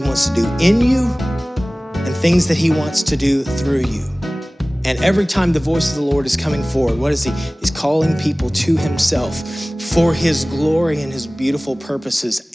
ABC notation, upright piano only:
X:1
M:4/4
L:1/16
Q:1/4=79
K:E
V:1 name="Upright piano"
z2 [EGBe] z3 [EGBe] z3 [FAcf] z3 [FAcf] z | z2 [DFBd] z3 [DFBd] z3 [DFBd] z3 [DFBd] z | z2 [EGBe] z3 [EGBe] z3 [FAcf] z3 [FAcf] z | [EGBe]2 z2 [EGBe]12 |]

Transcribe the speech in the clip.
wants to do in you and things that He wants to do through you. And every time the voice of the Lord is coming forward, what is He? He's calling people to Himself for His glory and His beautiful purposes.